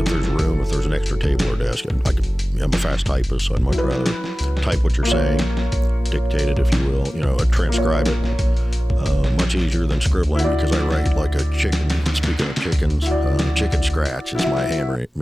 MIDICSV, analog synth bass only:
0, 0, Header, 1, 2, 480
1, 0, Start_track
1, 0, Tempo, 666667
1, 1480, Time_signature, 4, 2, 24, 8
1, 10768, End_track
2, 0, Start_track
2, 0, Title_t, "Analog synth bass"
2, 0, Program_c, 0, 38
2, 0, Note_on_c, 0, 30, 108
2, 258, Note_off_c, 0, 30, 0
2, 283, Note_on_c, 0, 30, 90
2, 1220, Note_off_c, 0, 30, 0
2, 1483, Note_on_c, 0, 30, 109
2, 2180, Note_off_c, 0, 30, 0
2, 2203, Note_on_c, 0, 30, 98
2, 2660, Note_off_c, 0, 30, 0
2, 3170, Note_on_c, 0, 37, 88
2, 3378, Note_off_c, 0, 37, 0
2, 3402, Note_on_c, 0, 34, 105
2, 4099, Note_off_c, 0, 34, 0
2, 4123, Note_on_c, 0, 34, 99
2, 5060, Note_off_c, 0, 34, 0
2, 5321, Note_on_c, 0, 34, 109
2, 6019, Note_off_c, 0, 34, 0
2, 6043, Note_on_c, 0, 34, 100
2, 6500, Note_off_c, 0, 34, 0
2, 6524, Note_on_c, 0, 29, 80
2, 6652, Note_on_c, 0, 34, 85
2, 6663, Note_off_c, 0, 29, 0
2, 7221, Note_off_c, 0, 34, 0
2, 7243, Note_on_c, 0, 38, 110
2, 7940, Note_off_c, 0, 38, 0
2, 7962, Note_on_c, 0, 38, 96
2, 8899, Note_off_c, 0, 38, 0
2, 9163, Note_on_c, 0, 38, 102
2, 9860, Note_off_c, 0, 38, 0
2, 9883, Note_on_c, 0, 38, 91
2, 10121, Note_off_c, 0, 38, 0
2, 10768, End_track
0, 0, End_of_file